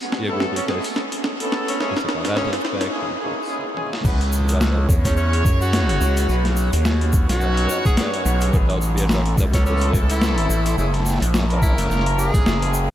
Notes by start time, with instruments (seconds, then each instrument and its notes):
0.00 closed hi-hat
0.12 snare
0.28 horn section A3 B3 C#4 E4 A4
0.40 snare
0.56 tenor saxophone C#4, closed hi-hat
0.68 horn section G#3 B3 C#4 E4 G#4, snare
0.84 closed hi-hat
0.96 snare
1.12 closed hi-hat
1.24 snare
1.40 horn section A3 B3 C#4 E4 A4, closed hi-hat
1.52 snare
1.68 tenor saxophone C#4, closed hi-hat
1.80 horn section G#3 A#3 C#4 E4 G#4, tenor saxophone C#4, snare
1.97 snare
2.09 snare
2.25 snare, closed hi-hat
2.37 horn section G#3 A#3 C#4 E4 G#4, tenor saxophone C#4, snare
2.53 snare, closed hi-hat
2.65 snare
2.81 snare, closed hi-hat
2.92 horn section G#3 A#3 C#4 E4 G#4
3.20 horn section G#3 A#3 C#4 E4 G#4
3.48 horn section G#3 A#3 C#4 E4 G#4
3.76 horn section G#3 A#3 C#4 E4 G#4, high tom
3.93 snare
4.04 analog synth bass C#2, horn section B3 C#4 E4 G#4 B4, kick, crash, shaker
4.21 closed hi-hat
4.32 shaker
4.48 closed hi-hat, shaker
4.61 snare, shaker
4.77 horn section C#4 E4 G#4 C#5
4.89 analog synth bass E2, kick, shaker
5.05 tenor saxophone C#4, kick, snare, closed hi-hat, shaker
5.17 tenor saxophone C#4, shaker
5.33 closed hi-hat
5.45 analog synth bass F#2, kick, shaker
5.61 tenor saxophone F#4, shaker
5.73 snare, closed hi-hat, shaker
5.89 closed hi-hat
6.01 analog synth bass C#2, shaker
6.17 closed hi-hat, shaker
6.29 analog synth bass B1, horn section B3 D#4 F#4 B4, shaker
6.45 snare, closed hi-hat
6.57 shaker
6.73 analog synth bass D#2, closed hi-hat, shaker
6.85 snare, shaker
7.01 horn section B3 C#4 D#4 F#4 C#5, closed hi-hat
7.13 kick, shaker
7.29 analog synth bass B1, tenor saxophone F#4, snare, closed hi-hat, shaker
7.41 shaker
7.57 closed hi-hat
7.69 shaker
7.85 tenor saxophone G#4, kick, shaker
7.97 tenor saxophone G#4, snare, closed hi-hat, shaker
8.14 closed hi-hat
8.25 analog synth bass B1, shaker
8.41 closed hi-hat, shaker
8.53 analog synth bass A1, horn section G#3 B3 C#4 E4 G#4, kick, shaker
8.70 closed hi-hat
8.81 shaker
8.97 closed hi-hat, shaker
9.09 snare, shaker
9.25 horn section A3 B3 C#4 E4 A4, closed hi-hat
9.37 analog synth bass C#2, kick, shaker
9.53 tenor saxophone C#4, kick, snare, closed hi-hat, shaker
9.66 tenor saxophone C#4, shaker
9.81 closed hi-hat
9.93 analog synth bass C#2, kick, shaker
10.10 tenor saxophone E4, closed hi-hat, shaker
10.22 snare, shaker
10.38 closed hi-hat
10.50 analog synth bass A1, shaker
10.66 tenor saxophone E4, closed hi-hat, shaker
10.78 analog synth bass F#1, horn section G#3 A#3 C#4 E4 G#4, tenor saxophone E4, shaker
10.94 snare, closed hi-hat
10.97 snare
11.00 snare
11.03 snare, shaker
11.06 snare
11.10 snare
11.14 snare
11.18 analog synth bass A#1, snare, closed hi-hat
11.22 shaker
11.34 snare, shaker
11.50 horn section A#3 C#4 E4 A#4, closed hi-hat
11.62 tenor saxophone E4, kick, shaker
11.78 analog synth bass F#1, snare, closed hi-hat, shaker
11.81 snare
11.86 analog synth bass F#1, snare
11.90 snare, shaker
11.96 snare
11.99 snare
12.06 closed hi-hat
12.19 tenor saxophone G#4, shaker
12.34 analog synth bass A#1, horn section G#3 A#3 C#4 E4 G#4, kick, closed hi-hat, shaker
12.46 analog synth bass F#1, snare, shaker
12.62 closed hi-hat
12.74 shaker